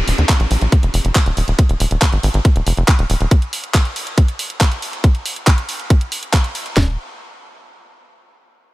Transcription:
0.08 0.14 D#1 loud
0.08 open hi-hat loud
0.18 0.24 D#2 medium
0.18 closed hi-hat soft
0.29 kick loud
0.29 clap loud
0.29 closed hi-hat loud
0.40 0.46 A#1 medium
0.40 closed hi-hat soft
0.51 0.57 A#1 loud
0.51 open hi-hat medium
0.61 0.68 A#1 medium
0.61 closed hi-hat soft
0.72 kick loud
0.72 closed hi-hat loud
0.83 0.89 F1 medium
0.83 closed hi-hat soft
0.94 1.00 F1 loud
0.94 open hi-hat loud
1.05 1.11 F1 medium
1.05 closed hi-hat soft
1.15 kick loud
1.15 clap loud
1.15 closed hi-hat loud
1.26 1.32 D#1 medium
1.26 closed hi-hat soft
1.37 1.43 D#1 loud
1.37 open hi-hat medium
1.48 1.54 D#1 medium
1.48 closed hi-hat soft
1.59 kick loud
1.59 closed hi-hat medium
1.69 1.76 D#1 medium
1.69 closed hi-hat soft
1.80 1.86 D#1 loud
1.80 open hi-hat loud
1.91 1.97 D#1 medium
1.91 closed hi-hat soft
2.02 kick loud
2.02 clap loud
2.02 closed hi-hat loud
2.13 2.19 G#1 medium
2.13 closed hi-hat soft
2.23 2.29 G#1 loud
2.23 open hi-hat loud
2.34 2.40 G#1 medium
2.34 closed hi-hat soft
2.45 kick loud
2.45 closed hi-hat medium
2.56 2.62 D#1 medium
2.56 closed hi-hat soft
2.67 2.73 F1 loud
2.67 open hi-hat loud
2.77 2.83 F1 medium
2.77 closed hi-hat soft
2.88 kick loud
2.88 clap loud
2.88 closed hi-hat loud
2.99 3.05 D#1 medium
2.99 closed hi-hat soft
3.10 3.16 D#1 medium
3.10 open hi-hat loud
3.21 3.27 D#1 medium
3.21 closed hi-hat soft
3.31 kick loud
3.31 closed hi-hat medium
3.42 closed hi-hat soft
3.53 open hi-hat loud
3.64 closed hi-hat soft
3.74 kick loud
3.74 clap loud
3.74 closed hi-hat medium
3.85 closed hi-hat soft
3.96 open hi-hat loud
4.07 closed hi-hat soft
4.18 kick loud
4.18 closed hi-hat medium
4.28 closed hi-hat soft
4.39 open hi-hat loud
4.50 closed hi-hat soft
4.61 kick loud
4.61 clap loud
4.61 closed hi-hat medium
4.72 closed hi-hat soft
4.82 open hi-hat medium
4.93 closed hi-hat soft
5.04 kick loud
5.04 closed hi-hat medium
5.15 closed hi-hat soft
5.26 open hi-hat loud
5.36 closed hi-hat soft
5.47 kick loud
5.47 clap loud
5.47 closed hi-hat medium
5.58 closed hi-hat soft
5.69 open hi-hat medium
5.79 closed hi-hat soft
5.90 kick loud
5.90 closed hi-hat medium
6.01 closed hi-hat soft
6.12 open hi-hat loud
6.23 closed hi-hat soft
6.33 kick loud
6.33 clap loud
6.33 closed hi-hat medium
6.44 closed hi-hat soft
6.55 open hi-hat loud
6.66 closed hi-hat soft
6.77 6.97 D#1 loud
6.77 kick loud
6.77 snare loud

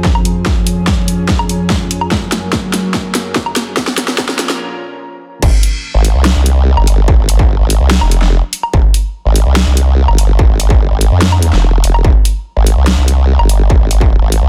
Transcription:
0.00 2.08 F2 medium
0.00 2.08 F3 medium
0.00 0.44 C4 medium
0.00 3.73 G#4 medium
0.05 kick loud
0.05 snare medium
0.15 low woodblock medium
0.25 closed hi-hat medium
0.46 2.10 C#4 medium
0.46 kick medium
0.46 snare medium
0.67 closed hi-hat medium
0.87 kick loud
0.87 snare medium
1.08 closed hi-hat medium
1.29 kick loud
1.29 snare medium
1.39 low woodblock medium
1.49 closed hi-hat medium
1.70 kick loud
1.70 snare medium
1.91 closed hi-hat medium
2.01 low woodblock medium
2.11 3.75 F#2 medium
2.11 3.75 F#3 medium
2.11 3.75 A#3 medium
2.11 kick loud
2.11 snare medium
2.32 snare medium
2.32 closed hi-hat medium
2.53 kick loud
2.53 snare medium
2.74 snare medium
2.74 closed hi-hat medium
2.94 kick loud
2.94 snare medium
3.15 snare medium
3.15 closed hi-hat medium
3.36 kick loud
3.36 snare medium
3.46 low woodblock medium
3.56 snare medium
3.56 closed hi-hat medium
3.77 5.41 A#2 medium
3.77 5.41 F3 medium
3.77 5.41 C#4 medium
3.77 5.41 A#4 medium
3.77 kick loud
3.77 snare medium
3.87 snare medium
3.98 snare medium
3.98 closed hi-hat medium
4.08 snare medium
4.18 kick loud
4.18 snare loud
4.29 snare medium
4.39 snare medium
4.39 closed hi-hat medium
4.50 snare medium
5.42 5.51 F1 loud
5.42 kick loud
5.42 crash loud
5.63 closed hi-hat medium
5.94 6.13 G#1 loud
6.05 closed hi-hat medium
6.15 6.34 C2 loud
6.25 snare loud
6.36 6.75 C2 loud
6.46 closed hi-hat medium
6.77 7.17 G1 loud
6.77 low woodblock medium
6.87 closed hi-hat medium
7.08 kick loud
7.19 7.58 G#1 loud
7.29 closed hi-hat medium
7.39 kick loud
7.60 7.79 G#1 loud
7.70 closed hi-hat medium
7.81 8.00 C2 medium
7.91 snare loud
8.01 8.41 F1 loud
8.01 low woodblock medium
8.11 closed hi-hat medium
8.22 snare soft
8.53 closed hi-hat medium
8.63 low woodblock medium
8.74 8.82 F1 loud
8.74 kick loud
8.94 closed hi-hat medium
9.25 9.44 G#1 loud
9.36 closed hi-hat medium
9.46 9.65 C2 loud
9.56 snare loud
9.67 10.07 C2 loud
9.77 closed hi-hat medium
10.08 10.48 G1 loud
10.08 low woodblock medium
10.18 closed hi-hat medium
10.39 kick loud
10.50 10.89 G#1 loud
10.60 closed hi-hat medium
10.70 kick loud
10.91 11.10 G#1 loud
11.01 closed hi-hat medium
11.12 11.51 F2 loud
11.22 snare loud
11.32 low woodblock medium
11.42 closed hi-hat medium
11.53 11.82 F1 loud
11.53 snare soft
11.84 12.03 F1 medium
11.84 closed hi-hat medium
11.94 low woodblock medium
12.05 12.13 F1 loud
12.05 kick loud
12.25 closed hi-hat medium
12.56 12.75 G#1 loud
12.67 closed hi-hat medium
12.77 12.96 C2 loud
12.87 snare loud
12.98 13.38 C2 loud
13.08 closed hi-hat medium
13.39 13.79 G1 loud
13.39 low woodblock medium
13.49 closed hi-hat medium
13.70 kick loud
13.81 14.20 G#1 medium
13.91 closed hi-hat medium
14.01 kick loud
14.22 14.41 G#1 loud
14.32 closed hi-hat medium
14.43 14.49 C2 loud

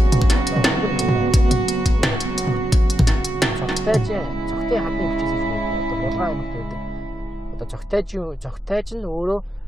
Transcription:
0.00 4.07 C#3 medium
0.00 4.07 F#3 medium
0.00 4.12 G#3 medium
0.00 4.13 B3 medium
0.00 4.09 F#4 medium
0.12 closed hi-hat medium
0.12 mid tom medium
0.22 kick medium
0.30 snare soft
0.30 closed hi-hat medium
0.47 closed hi-hat medium
0.56 mid tom soft
0.64 snare loud
0.64 closed hi-hat medium
0.99 closed hi-hat medium
1.08 mid tom medium
1.34 kick loud
1.34 closed hi-hat medium
1.51 closed hi-hat medium
1.51 mid tom medium
1.68 closed hi-hat medium
1.86 kick medium
1.86 closed hi-hat medium
2.03 snare loud
2.03 closed hi-hat medium
2.03 mid tom medium
2.20 closed hi-hat medium
2.38 closed hi-hat medium
2.47 mid tom soft
2.72 kick loud
2.72 closed hi-hat medium
2.90 closed hi-hat medium
2.99 kick medium
2.99 mid tom medium
3.07 snare soft
3.07 closed hi-hat medium
3.24 closed hi-hat medium
3.42 snare loud
3.42 closed hi-hat medium
3.42 mid tom medium
3.69 snare soft
3.76 closed hi-hat medium
3.94 closed hi-hat soft
3.94 mid tom medium
4.11 7.64 C#3 medium
4.11 7.64 G#3 medium
4.11 7.64 E4 medium

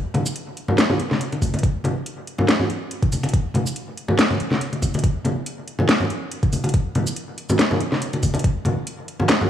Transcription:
0.14 closed hi-hat soft
0.14 high conga loud
0.14 low conga medium
0.26 shaker medium
0.36 closed hi-hat medium
0.57 closed hi-hat medium
0.68 muted conga soft
0.68 low conga medium
0.78 snare loud
0.78 closed hi-hat medium
0.78 shaker medium
0.90 high conga medium
0.90 low conga medium
1.00 closed hi-hat medium
1.11 snare soft
1.11 high conga medium
1.21 closed hi-hat medium
1.32 closed hi-hat soft
1.32 muted conga medium
1.42 kick medium
1.42 open hi-hat medium
1.42 high conga medium
1.42 shaker medium
1.54 closed hi-hat soft
1.54 muted conga medium
1.59 closed hi-hat medium
1.63 kick loud
1.63 closed hi-hat medium
1.84 closed hi-hat medium
1.84 high conga medium
1.84 low conga medium
2.06 closed hi-hat medium
2.27 closed hi-hat medium
2.38 muted conga soft
2.38 low conga loud
2.49 snare loud
2.49 closed hi-hat medium
2.59 low conga medium
2.70 closed hi-hat medium
2.91 closed hi-hat medium
3.03 kick loud
3.03 closed hi-hat soft
3.12 open hi-hat medium
3.12 high conga medium
3.12 shaker medium
3.23 closed hi-hat soft
3.23 muted conga medium
3.29 closed hi-hat medium
3.34 kick loud
3.34 closed hi-hat medium
3.54 closed hi-hat medium
3.54 high conga medium
3.54 low conga medium
3.66 shaker medium
3.76 closed hi-hat medium
3.97 closed hi-hat medium
4.08 muted conga medium
4.08 low conga medium
4.19 snare loud
4.19 closed hi-hat medium
4.19 shaker medium
4.30 high conga medium
4.30 low conga medium
4.40 closed hi-hat medium
4.51 snare soft
4.51 high conga medium
4.61 closed hi-hat medium
4.73 closed hi-hat soft
4.73 muted conga soft
4.82 kick medium
4.82 open hi-hat medium
4.82 high conga medium
4.82 shaker medium
4.94 closed hi-hat soft
4.94 muted conga medium
4.99 closed hi-hat medium
5.04 kick loud
5.04 closed hi-hat medium
5.25 closed hi-hat medium
5.25 high conga medium
5.25 low conga medium
5.46 closed hi-hat medium
5.68 closed hi-hat medium
5.79 muted conga medium
5.79 low conga medium
5.89 snare loud
5.89 closed hi-hat medium
6.00 low conga medium
6.10 closed hi-hat medium
6.31 closed hi-hat medium
6.43 kick loud
6.43 closed hi-hat soft
6.53 open hi-hat loud
6.53 high conga medium
6.53 shaker medium
6.64 closed hi-hat medium
6.64 muted conga medium
6.69 closed hi-hat medium
6.74 kick loud
6.74 closed hi-hat medium
6.95 closed hi-hat medium
6.95 high conga medium
6.95 low conga medium
7.07 closed hi-hat soft
7.07 shaker medium
7.16 closed hi-hat medium
7.38 closed hi-hat medium
7.49 muted conga medium
7.49 low conga medium
7.49 shaker medium
7.59 snare loud
7.59 closed hi-hat medium
7.59 shaker medium
7.71 high conga medium
7.71 low conga medium
7.80 closed hi-hat medium
7.92 snare soft
7.92 high conga medium
8.02 closed hi-hat medium
8.13 closed hi-hat soft
8.13 muted conga medium
8.23 kick medium
8.23 open hi-hat medium
8.23 high conga medium
8.23 shaker medium
8.34 closed hi-hat medium
8.34 muted conga medium
8.39 closed hi-hat medium
8.44 kick loud
8.44 closed hi-hat medium
8.65 closed hi-hat medium
8.65 high conga medium
8.65 low conga medium
8.87 closed hi-hat medium
9.08 closed hi-hat medium
9.20 muted conga medium
9.20 low conga medium
9.29 snare loud
9.29 clap medium
9.29 closed hi-hat medium
9.41 low conga loud

